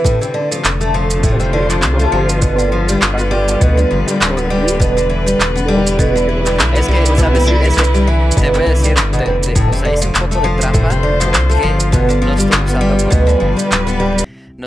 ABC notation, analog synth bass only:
X:1
M:4/4
L:1/8
Q:"Swing 16ths" 1/4=101
K:Flyd
V:1 name="Analog synth bass" clef=bass
z2 F,,,4 C,, G,,,- | G,,,2 G,,,2 D,, G,,, D,,,2 | E,,,2 E,,,4 B,,, C,,- | C,,2 C,,2 G,,, C,, G,,, F,,,- |
F,,,2 F,,,4 C,, G,,,- | G,,,2 G,,,2 D,, G,,, D,,,2 |]